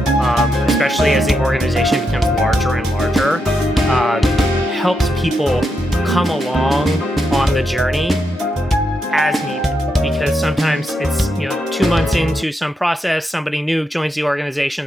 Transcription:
Already playing: grand piano G#3 C#4 D#4 F4 C5
0.06 fingered electric bass C#2, clean electric guitar C#4, felt piano G#5, closed hi-hat
0.22 muted clean electric guitar stroke, snare, closed hi-hat
0.37 fingered electric bass C#2, clean electric guitar C4, felt piano G#5, snare, closed hi-hat, muted conga
0.52 grand piano G#3 C#4 D#4 F4 C5, snare, closed hi-hat
0.68 clean electric guitar A#3, snare, high conga
0.84 muted clean electric guitar stroke
0.98 fingered electric bass D#2, grand piano G#3 C#4 D#4 F4 G4, felt piano D#5, open hi-hat
1.15 clean electric guitar G#3, closed hi-hat
1.29 fingered electric bass C#2, grand piano G#3 C#4 D#4 F4 C5, muted clean electric guitar stroke, kick, closed hi-hat, muted conga
1.45 closed hi-hat
1.60 fingered electric bass F1, clean electric guitar C4, closed hi-hat, muted conga
1.75 grand piano G#3 C#4 D#4 F4 C#5, clean electric guitar D#4, felt piano F5, closed hi-hat
1.91 clean electric guitar F4, snare, high conga
2.07 fingered electric bass G#1, closed hi-hat
2.22 fingered electric bass F1, grand piano G#3 C#4 D#4 F4 C5, felt piano F5, muted clean electric guitar stroke, kick, closed hi-hat
2.38 fingered electric bass G1, clean electric guitar F4, felt piano G5, closed hi-hat, high conga
2.53 fingered electric bass F1, grand piano G#3 D#4 F4 G4 C5, clean electric guitar F4, kick, closed hi-hat
2.69 closed hi-hat
2.84 fingered electric bass F1, muted clean electric guitar stroke, snare, closed hi-hat, muted conga
2.99 grand piano G#3 D#4 F4 G4 D#5, clean electric guitar D#4, snare, closed hi-hat
3.15 clean electric guitar C4, snare, high conga
3.30 muted clean electric guitar stroke, closed hi-hat
3.45 fingered electric bass G1, grand piano G#3 D#4 F4 G4 D#5, open hi-hat
3.61 clean electric guitar D#4, closed hi-hat
3.76 fingered electric bass F1, grand piano G#3 D#4 F4 G4 D#5, kick, snare, crash
4.22 fingered electric bass F1, grand piano G#3 D#4 F4 G4 C5, kick, snare
4.38 fingered electric bass F1, grand piano G#3 D#4 F4 G4 C5, kick, snare, crash
4.99 fingered electric bass F1, grand piano G#3 D#4 F4 G4 C5, clean electric guitar F4, kick, closed hi-hat
5.15 muted clean electric guitar stroke, closed hi-hat
5.31 clean electric guitar D#4, snare, closed hi-hat, muted conga
5.46 fingered electric bass F1, grand piano G#3 D#4 F4 G4 C5, snare, closed hi-hat
5.62 clean electric guitar C4, snare, high conga
5.77 fingered electric bass F1, muted clean electric guitar stroke, closed hi-hat
5.92 fingered electric bass F2, grand piano G#3 D#4 F4 G4 C5, kick, closed hi-hat
6.08 clean electric guitar A#3, closed hi-hat
6.24 muted clean electric guitar stroke, snare, muted conga
6.40 snare
6.54 fingered electric bass D#2, grand piano G#3 D#4 F4 G4 C5, clean electric guitar C4, muted conga
6.70 clean electric guitar D#4, snare
6.85 fingered electric bass F2, clean electric guitar F4, snare, high conga
7.00 grand piano G#3 D#4 F4 G4 C5
7.16 fingered electric bass D#2, muted clean electric guitar stroke, snare
7.32 fingered electric bass G1, clean electric guitar F4, snare, high conga
7.47 fingered electric bass F1, grand piano G#3 C4 D#4 F4 C5, felt piano C5, kick, closed hi-hat
7.78 fingered electric bass F1, felt piano D#5, closed hi-hat
7.93 snare, closed hi-hat
8.09 fingered electric bass F2, snare
8.39 grand piano G#3 C4 D#4 F4 G#4, felt piano F5, closed hi-hat
8.55 fingered electric bass F1, grand piano G#3 C4 D#4 F4 C5, closed hi-hat
8.71 fingered electric bass G#1, felt piano G#5, kick, closed hi-hat
9.02 grand piano G#3 C4 D#4 F4 C5, closed hi-hat
9.11 felt piano G#5
9.18 felt piano G5, closed hi-hat
9.34 snare
9.48 grand piano G#3 C4 D#4 F4 C5, closed hi-hat
9.58 felt piano G5
9.64 fingered electric bass C#2, felt piano F5, kick, closed hi-hat
9.80 closed hi-hat
9.88 felt piano D5
9.94 fingered electric bass D#2, grand piano A#3 C#4 D#4 G4 C#5, felt piano D#5, kick, closed hi-hat
10.11 snare, closed hi-hat
10.26 fingered electric bass D#2, felt piano C#5, closed hi-hat
10.42 snare, closed hi-hat
10.58 fingered electric bass D#3, snare
10.88 grand piano A#3 C#4 D#4 G4 C#5, closed hi-hat
11.03 fingered electric bass D#2, grand piano A#3 C#4 D#4 G4 C5, closed hi-hat
11.19 fingered electric bass G2, kick, closed hi-hat
11.35 closed hi-hat
11.49 grand piano A#3 C#4 D#4 G4 C5, closed hi-hat
11.66 closed hi-hat
11.81 fingered electric bass A1, grand piano A3 C#4 E4 G#4 C#5, snare
11.96 grand piano A3 C#4 E4 G#4 E5, kick
12.13 fingered electric bass C#2, kick, closed hi-hat
12.28 closed hi-hat

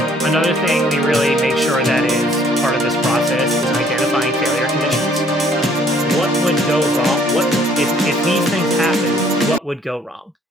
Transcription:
Already playing: steel-string acoustic guitar D#3 G3 A#3 D#4, analog synth pad G3 D#4 A#4 D#5, supersaw synth A#3 D#4 G4 A#4 D#5
0.08 closed hi-hat
0.20 supersaw synth A#3 D#4 G4 A#4 C5, open hi-hat
0.32 closed hi-hat
0.44 closed hi-hat
0.56 supersaw synth A#3 D#4 G4 A#4 D#5, closed hi-hat
0.67 soft synth lead C5, open hi-hat
0.79 supersaw synth A#3 D#4 G4 A#4 D#5, closed hi-hat
0.91 supersaw synth A#3 D#4 G4 A#4 F5, closed hi-hat
1.03 soft synth lead A#4, closed hi-hat
1.13 steel-string acoustic guitar D#3 G3 A#3 D#4, supersaw synth A#3 D#4 G4 A#4 D#5, open hi-hat
1.27 closed hi-hat
1.38 closed hi-hat
1.50 supersaw synth A#3 D#4 G4 A#4 D#5, closed hi-hat
1.62 open hi-hat
1.74 supersaw synth A#3 D#4 G4 A#4 G5, closed hi-hat
1.84 steel-string acoustic guitar D3 F3 A#3 D4, analog synth pad F3 D4 D5, supersaw synth A#3 D4 F4 A#4 D5, closed hi-hat
1.97 closed hi-hat
2.09 supersaw synth A#3 D4 F4 A#4 C5, open hi-hat
2.21 closed hi-hat
2.33 closed hi-hat
2.45 supersaw synth A#3 D4 F4 A#4 D5, closed hi-hat
2.56 open hi-hat
2.68 supersaw synth A#3 D4 F4 A#4 D5, closed hi-hat
2.80 supersaw synth A#3 D4 F4 A#4 F5, closed hi-hat
2.92 closed hi-hat
3.03 steel-string acoustic guitar D3 F3 A#3 D4, supersaw synth A#3 D4 F4 A#4 D5, open hi-hat
3.15 soft synth lead D5, closed hi-hat
3.27 closed hi-hat
3.39 supersaw synth A#3 D4 F4 A#4 D5, closed hi-hat
3.51 open hi-hat
3.63 supersaw synth A#3 D4 F4 A#4 G5, soft synth lead C5, closed hi-hat
3.73 steel-string acoustic guitar D#3 G3 C4 D5, analog synth pad D#3 C4 G4 D5, supersaw synth D4 D#4 G4 C5 D5, soft synth lead C5, closed hi-hat
3.87 closed hi-hat
3.98 supersaw synth D4 D#4 G4 C5 D5, soft synth lead D5, open hi-hat
4.10 soft synth lead D5, closed hi-hat
4.22 closed hi-hat
4.34 supersaw synth D4 D#4 G4 C5 D5, closed hi-hat
4.45 open hi-hat
4.57 supersaw synth D4 D#4 G4 C5 D5, closed hi-hat
4.69 supersaw synth D4 D#4 G4 C5 D#5, closed hi-hat
4.81 closed hi-hat
4.92 steel-string acoustic guitar D#3 G3 C4 D5, supersaw synth D4 D#4 G4 C5 D5, open hi-hat
5.04 closed hi-hat
5.16 closed hi-hat
5.28 supersaw synth D4 D#4 G4 C5 D5, closed hi-hat
5.40 open hi-hat
5.52 supersaw synth D4 D#4 G4 C5 F5, closed hi-hat
5.62 steel-string acoustic guitar D3 F3 A#3 D4, analog synth pad D3 A#3 F4, supersaw synth A#3 D4 F4 D5, snare, closed hi-hat, riser, shaker
5.75 closed hi-hat, shaker
5.87 supersaw synth A#3 D4 F4 A#4 C5, open hi-hat
5.99 closed hi-hat, shaker
6.11 snare, closed hi-hat, shaker
6.23 supersaw synth A#3 D4 F4 A#4 D5, closed hi-hat, shaker
6.34 open hi-hat
6.46 supersaw synth A#3 D4 F4 A#4 D5, closed hi-hat, shaker
6.57 steel-string acoustic guitar D3 F3 A#3 D4, supersaw synth A#3 D4 F4 A#4 D5, snare, closed hi-hat, shaker
6.70 closed hi-hat, shaker
6.82 supersaw synth A#3 D4 F4 A#4 C5, open hi-hat
6.93 soft synth lead D5, closed hi-hat, shaker
7.05 snare, closed hi-hat, shaker
7.17 supersaw synth A#3 D4 F4 A#4 D5, closed hi-hat, shaker
7.29 open hi-hat
7.41 supersaw synth A#3 D4 F4 A#4 D5, soft synth lead C5, closed hi-hat, shaker
7.51 steel-string acoustic guitar D3 F3 A#3 D4, analog synth pad A#3 G4 D#6, supersaw synth A#3 D4 F4 A#4 D5, soft synth lead C5, snare, closed hi-hat, shaker
7.64 closed hi-hat, shaker
7.76 supersaw synth A#3 D4 F4 A#4 C5, open hi-hat
7.88 closed hi-hat, shaker
8.00 snare, closed hi-hat, shaker
8.12 supersaw synth A#3 D4 F4 A#4 D5, closed hi-hat, shaker
8.23 soft synth lead C5, open hi-hat
8.35 supersaw synth A#3 D4 F4 A#4 D5, closed hi-hat, shaker
8.46 steel-string acoustic guitar D3 F3 A#3 D4, supersaw synth A#3 D4 F4 A#4 D5, snare, closed hi-hat, shaker
8.59 soft synth lead A#4, closed hi-hat, shaker
8.71 supersaw synth A#3 D4 F4 A#4 C5, open hi-hat
8.82 closed hi-hat, shaker
8.94 snare, closed hi-hat, shaker
9.06 supersaw synth A#3 D4 F4 A#4 D5, closed hi-hat, shaker
9.18 open hi-hat
9.30 supersaw synth A#3 D4 F4 A#4 D5, closed hi-hat, shaker
9.40 steel-string acoustic guitar D3 F3 A#3 D4, analog synth pad D3 A#3 F4 D5, supersaw synth A#3 D4 F4 A#4 D5, snare, closed hi-hat, shaker
9.53 closed hi-hat, shaker

